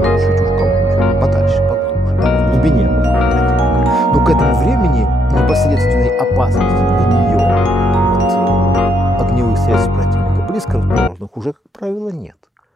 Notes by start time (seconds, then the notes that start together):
0.02 F#1 F#3 A#3 C#4 F4 G#4 A#4
0.45 F#1
0.59 C#5
0.72 F#1
0.98 F#3 A#3 C#4 F4
1.02 A#4
1.12 F#1
1.53 F#1
1.95 F#1
2.18 B1 F#3 A#3 D#5
2.22 B3 D#4 A#4
2.63 B1
2.90 B1
3.04 F5
3.14 F#3 A#3 B3
3.20 D#4 A#4
3.31 B1 F#5
3.59 G#5
3.71 B1
3.86 A#5
4.12 B1
4.33 G#5
4.38 B1 F#3 A#3 B3 D#4 A#4 F#5
4.80 B1
5.08 B1
5.33 F#3 A#3 B3 D#4 B4
5.48 F#1 D#5
5.77 B4
5.89 B1
6.30 F#1
6.54 F#1 F#3 A#3 C#4 F#5
6.59 F3 G#4
6.99 F#1
7.11 F5
7.26 F#1
7.39 F5
7.49 F#3 A#3 C#4
7.55 F4 G#4
7.66 F#1 G#5
7.94 A#5
8.08 F#1
8.20 F5
8.47 F#1 G#5
8.74 F#1 F#3 A#3 C#4 F4 G#4 F5
9.17 F#1
9.45 F#1
9.71 F#3 A#3 C#4 F4 A#4
9.85 F#1
10.26 F#1
10.67 F#1
10.90 F#3 A#3 B3
10.95 B1 D#4 A#4 F#5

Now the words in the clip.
глушить уже кому-нибудь подальше, поглубже, в глубине обороны противника. Но к этому времени непосредственной опасности для нее от э, огневых средств противника близко расположенных уже, как правило, нет.